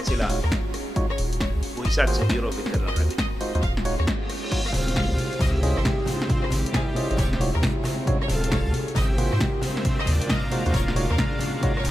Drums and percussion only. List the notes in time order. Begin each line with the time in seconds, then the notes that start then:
0.07 kick, closed hi-hat, crash
0.22 snare
0.30 open hi-hat
0.44 cross-stick
0.52 kick, snare, closed hi-hat
0.74 cross-stick, open hi-hat
0.96 kick, closed hi-hat
1.10 cross-stick
1.18 open hi-hat
1.33 closed hi-hat
1.41 kick, snare, closed hi-hat
1.63 open hi-hat
1.77 closed hi-hat
1.85 kick, closed hi-hat
2.07 open hi-hat
2.22 cross-stick
2.29 kick, snare, closed hi-hat
2.52 open hi-hat
2.66 snare
2.74 kick, closed hi-hat
2.88 cross-stick
2.96 open hi-hat
3.10 closed hi-hat
3.18 kick, snare, closed hi-hat
3.41 open hi-hat
3.55 closed hi-hat
3.63 kick, closed hi-hat
3.77 snare
3.85 open hi-hat
4.00 cross-stick
4.07 kick, snare, closed hi-hat
4.30 cross-stick, open hi-hat
4.52 kick, closed hi-hat
4.66 cross-stick
4.74 open hi-hat
4.88 closed hi-hat
4.96 kick, snare, closed hi-hat
5.18 open hi-hat
5.33 closed hi-hat
5.41 kick, closed hi-hat
5.63 open hi-hat
5.77 cross-stick
5.85 kick, snare, closed hi-hat
6.08 open hi-hat
6.22 snare
6.30 kick, closed hi-hat
6.44 cross-stick
6.52 open hi-hat
6.66 closed hi-hat
6.74 kick, snare, closed hi-hat
6.96 open hi-hat
7.11 closed hi-hat
7.18 kick, closed hi-hat
7.33 snare
7.41 open hi-hat
7.55 cross-stick
7.63 kick, snare, closed hi-hat
7.85 cross-stick, open hi-hat
8.07 kick, closed hi-hat
8.22 cross-stick
8.30 open hi-hat
8.44 closed hi-hat
8.52 kick, snare, closed hi-hat
8.74 open hi-hat
8.88 closed hi-hat
8.96 kick, closed hi-hat
9.18 open hi-hat
9.33 cross-stick
9.40 kick, snare, closed hi-hat
9.63 open hi-hat
9.77 snare
9.85 kick, closed hi-hat
9.99 cross-stick
10.07 open hi-hat
10.22 closed hi-hat
10.29 kick, snare, closed hi-hat
10.52 open hi-hat
10.66 closed hi-hat
10.74 kick, closed hi-hat
10.88 snare
10.96 open hi-hat
11.11 cross-stick
11.18 kick, snare, closed hi-hat
11.41 open hi-hat
11.63 kick, closed hi-hat
11.77 cross-stick
11.85 open hi-hat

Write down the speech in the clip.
sila buhisan sa Bureau of Internal Revenue.